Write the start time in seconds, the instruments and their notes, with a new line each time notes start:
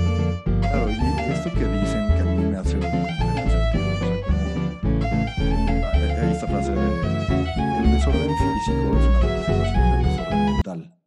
Already playing: upright bass F2, violin D5
0.06 steel-string acoustic guitar A#3 D4 A4
0.18 steel-string acoustic guitar D3 F3 A#3 D4 A4
0.46 upright bass G1, steel-string acoustic guitar D3 F3 A#3 D4 G4
0.62 violin F5
0.73 steel-string acoustic guitar D3 F3 A#3 D4 G4
0.89 violin G5
1.00 upright bass D2, steel-string acoustic guitar D3 F3 A#3 D4 G4, violin A5
1.17 steel-string acoustic guitar A#3 D4 G4, violin F5
1.28 steel-string acoustic guitar D3 F3 A#3 D4 G4, violin E5
1.47 violin D5
1.54 upright bass A1, steel-string acoustic guitar E3 G3 C#4 E4 A4, violin E5
1.82 steel-string acoustic guitar E3 G3 C#4 E4 A4
2.09 upright bass E2, steel-string acoustic guitar E3 G3 C#4 E4 A4
2.25 steel-string acoustic guitar C#4 E4 A4
2.37 steel-string acoustic guitar E3 G3 C#4 E4 A4
2.64 upright bass D2, steel-string acoustic guitar D3 F3 C4 D4 A4
2.81 violin F5
2.92 steel-string acoustic guitar D3 F3 C4 D4 A4
3.09 violin G5
3.18 upright bass A#1, steel-string acoustic guitar D3 F3 C4 D4 A4, violin A5
3.34 steel-string acoustic guitar C4 D4 A4, violin F5
3.45 upright bass A1, steel-string acoustic guitar D3 F3 C4 D4 A4
3.49 violin E5
3.73 upright bass G1, steel-string acoustic guitar D3 F3 B3 D4 G4, violin D5
4.00 steel-string acoustic guitar D3 F3 B3 D4 G4, violin B4
4.24 violin C#5
4.28 upright bass D2, steel-string acoustic guitar D3 F3 B3 D4 G4, violin D5
4.45 steel-string acoustic guitar B3 D4 G4
4.56 steel-string acoustic guitar D3 F3 B3 D4 G4
4.83 upright bass A1, steel-string acoustic guitar C#3 E3 A3 C#4 A4
5.01 violin F5
5.11 steel-string acoustic guitar C#3 E3 A3 C#4 A4
5.28 violin G5
5.37 upright bass E1, steel-string acoustic guitar C#3 E3 A3 C#4 A4
5.53 steel-string acoustic guitar A3 C#4 A4, violin A5
5.66 steel-string acoustic guitar C#3 E3 A3 C#4 A4, violin F5
5.83 violin E5
5.93 upright bass D2, steel-string acoustic guitar D3 F3 C4 D4 A4, violin G5
6.10 violin F5
6.22 steel-string acoustic guitar D3 F3 C4 D4 A4
6.47 upright bass C#2, steel-string acoustic guitar C#3 G#3 B3 F4 G#4
6.64 steel-string acoustic guitar B3 F4 G#4
6.76 steel-string acoustic guitar C#3 G#3 B3 F4 G#4, violin C#5
7.02 upright bass F#2, steel-string acoustic guitar C#3 E3 A3 C#4 F#4, violin E5
7.28 upright bass E2, steel-string acoustic guitar C#3 E3 A3 C#4 F#4
7.46 violin F#5
7.56 upright bass D2, steel-string acoustic guitar C#3 E3 A3 C#4 F#4, violin G#5
7.72 steel-string acoustic guitar A3 C#4 F#4
7.84 upright bass C#2, steel-string acoustic guitar C#3 E3 A3 C#4 F#4, violin F#5
8.01 violin E5
8.12 upright bass D#2, steel-string acoustic guitar D#3 A#3 C#4 G4 A#4, violin G5
8.28 violin A#5
8.39 upright bass G2, steel-string acoustic guitar D#3 A#3 C#4 G4 A#4
8.54 muted upright bass stroke
8.66 upright bass C2, steel-string acoustic guitar D#3 A#3 C#4 G4 A#4
8.83 steel-string acoustic guitar C#4 G4 A#4
8.93 upright bass A#1, steel-string acoustic guitar D#3 A#3 C#4 G4, violin C#5
8.97 steel-string acoustic guitar A#4
9.20 upright bass G#1, steel-string acoustic guitar D3 F#3 B3 F#4 G#4, violin E5
9.36 muted upright bass stroke
9.48 upright bass F#1, steel-string acoustic guitar D3 F#3 B3 F#4 G#4
9.64 violin F#5
9.74 upright bass B1, steel-string acoustic guitar D3 F#3 B3 F#4 G#4, violin G#5
9.92 steel-string acoustic guitar B3 F#4 G#4
10.03 upright bass D2, steel-string acoustic guitar D3 F#3 B3 F#4 G#4, violin F#5
10.18 violin E5, muted upright bass stroke
10.30 upright bass C#2, steel-string acoustic guitar C#3 G#3 B3 F4 G#4, violin G#5
10.48 violin B5
10.58 upright bass F2, steel-string acoustic guitar C#3 G#3 B3